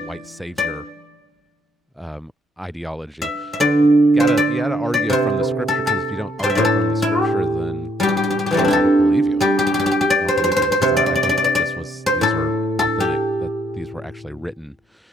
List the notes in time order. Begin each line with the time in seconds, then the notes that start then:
Already playing: E3 C5 D5
0.58 D5
3.22 E5
3.53 E5
3.60 D3 D5
4.20 C5
4.27 E5
4.37 D5
4.94 D5
5.10 C3 C5
5.47 A4
5.68 A4
5.87 A4
6.39 A5 C6
6.44 C5 G5
6.50 E5
6.55 A2 C5 D5
6.65 A4
7.02 G4
8.00 G3 G4
8.09 G4
8.17 G4
8.24 G4
8.30 G4
8.39 G4
8.46 G4
8.51 E3 G3 G4
8.57 A3 C4 G4
8.65 D4 E4
8.71 G4 A4
9.41 G3 G4
9.59 G4
9.67 G4
9.74 G4
9.79 G4
9.86 G4
9.91 G4
10.01 G4
10.10 D5
10.28 C5
10.37 C5
10.44 C5
10.52 C5
10.57 C5
10.62 C5
10.72 C5
10.82 C3 C5
10.97 D5
11.06 D5
11.15 D5
11.23 D5
11.29 D5
11.38 D5
11.44 D5
11.55 D5
12.06 C5
12.21 A2 A4
12.79 A4
13.00 G4